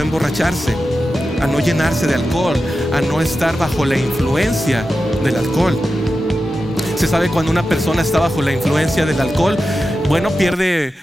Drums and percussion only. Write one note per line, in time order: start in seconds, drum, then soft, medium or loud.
0.21 snare medium
0.21 closed hi-hat medium
0.44 kick medium
0.44 closed hi-hat medium
0.68 kick loud
0.68 closed hi-hat medium
0.91 closed hi-hat medium
1.14 snare medium
1.14 closed hi-hat medium
1.38 kick medium
1.38 closed hi-hat medium
1.61 closed hi-hat medium
1.85 kick medium
1.85 closed hi-hat medium
2.08 snare medium
2.08 closed hi-hat medium
2.31 kick medium
2.31 closed hi-hat medium
2.55 kick loud
2.55 closed hi-hat medium
2.78 closed hi-hat medium
3.02 snare medium
3.02 closed hi-hat medium
3.25 kick medium
3.25 closed hi-hat medium
3.48 closed hi-hat medium
3.72 kick medium
3.72 closed hi-hat medium
3.95 snare medium
3.95 closed hi-hat medium
4.19 kick medium
4.19 closed hi-hat medium
4.31 snare soft
4.43 kick loud
4.43 closed hi-hat medium
4.66 closed hi-hat soft
4.90 snare medium
4.90 closed hi-hat medium
5.13 kick medium
5.13 closed hi-hat medium
5.36 closed hi-hat medium
5.60 kick medium
5.60 closed hi-hat medium
5.84 snare loud
5.84 closed hi-hat medium
6.07 kick medium
6.07 closed hi-hat medium
6.30 kick loud
6.30 closed hi-hat medium
6.54 closed hi-hat medium
6.77 snare medium
6.77 closed hi-hat medium
7.00 kick medium
7.00 closed hi-hat medium
7.24 closed hi-hat medium
7.47 kick medium
7.47 closed hi-hat medium
7.71 snare medium
7.71 closed hi-hat medium
7.94 kick medium
7.94 closed hi-hat medium
8.06 snare soft
8.17 kick loud
8.17 closed hi-hat medium
8.41 closed hi-hat medium
8.65 snare medium
8.65 closed hi-hat medium
8.88 kick medium
8.88 closed hi-hat soft
9.12 closed hi-hat medium
9.35 kick medium
9.35 closed hi-hat medium
9.58 snare loud
9.58 closed hi-hat medium
9.82 kick medium
9.82 closed hi-hat medium
10.05 kick medium
10.05 closed hi-hat medium
10.29 closed hi-hat medium